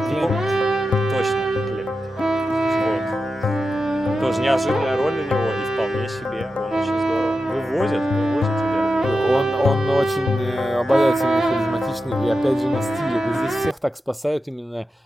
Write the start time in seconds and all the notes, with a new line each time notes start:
Already playing: C2 G2 C3 E4
0.07 C3
0.29 G4, tabla tin, tabla ge
0.61 tabla na
0.68 C3
0.92 G4, tabla na, tabla ge
1.29 C2
1.56 tabla tin, tabla ge
1.87 G2, tabla na
2.18 E4, tabla te
2.50 C3 E4, tabla te
2.81 tabla tin
3.11 C3, tabla na
3.43 D4, tabla na, tabla ge
3.72 C2
4.06 D#4, tabla tin, tabla ge
4.22 E4
4.33 G2
4.69 G4, tabla na, tabla ge
4.76 B4
4.82 G4
4.93 C3
5.00 tabla te
5.31 G4, tabla na, tabla ge
5.54 C3
5.94 tabla tin, tabla ge
6.15 C2
6.25 tabla na
6.41 tabla ke
6.56 tabla na
6.71 G2 E4
6.87 E4
7.19 tabla tin
7.36 C3
7.50 tabla na
7.80 D4, tabla na, tabla ge
7.97 C3
8.10 tabla ge
8.42 E4, tabla na, tabla ge
8.58 C2
8.72 tabla te
9.04 G4, tabla tin, tabla ge
9.18 G2
9.35 tabla na
9.65 G2 G4, tabla na, tabla ge
10.27 C3, tabla tin, tabla ge
10.58 tabla na
10.87 C3 E4, tabla na
11.20 E4, tabla na
11.45 C2
11.51 tabla tin
11.82 tabla na
12.05 G2
12.12 D4, tabla na, tabla ge
12.64 C3
12.73 E4, tabla tin, tabla ge
13.24 C3
13.35 E4, tabla te
13.49 tabla te
13.55 G4
13.65 tabla ke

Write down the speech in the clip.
Клемент. Точно, Клемент. Вот. Клемент. Тоже неожиданная роль для него, и вполне себе, он очень здорово. Вывозит, вывозит ребят прям. Он, он очень э, обаятельный, харизматичный и опять же на стиле. Да здесь всех так спасают именно